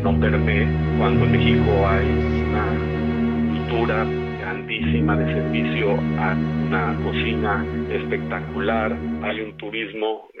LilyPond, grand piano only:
\new Staff \with { instrumentName = "Grand piano" } { \clef bass \time 4/4 \key ees \minor \tempo 4 = 46 ees,4 bes,2. | <ees, ees bes ees' ges' ees''>1 | }